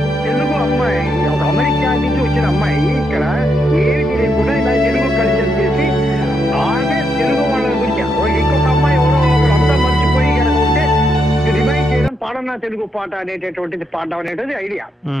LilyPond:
<<
  \new Staff \with { instrumentName = "Violin section" } { \time 4/4 \key d \major \tempo 4 = 60 g''4 a''4 g''4 d''4 | e''4. fis''8 g''4. a''8~ | a''4 b''4 a''4 fis''4 | }
  \new Staff \with { instrumentName = "Violin section" } { \time 4/4 \key d \major << { d''2 b'2 | cis''2 e''2 | d''8 fis''4. fis''4 d''4 | } \\ { b'4 a'4 b'4 b'8 a'8~ | a'4 a'4 b'2 | a'4 a'8 fis'8 fis'4 a'4 | } >> }
  \new Staff \with { instrumentName = "Viola section" } { \time 4/4 \key d \major << { d'4 d'2 fis'4 | e'8 fis'4. e'2~ | e'2 d'8 e'8 fis'4 | } \\ { g4 fis8 fis8 g8 a4.~ | a4 g8 fis8 e4 a8 g8 | fis4 fis4 a4 a4 | } >> }
  \new Staff \with { instrumentName = "Cello section" } { \clef bass \time 4/4 \key d \major d1 | cis1 | d1 | }
  \new Staff \with { instrumentName = "Double bass section" } { \clef bass \time 4/4 \key d \major d,1 | cis,1 | d,1 | }
>>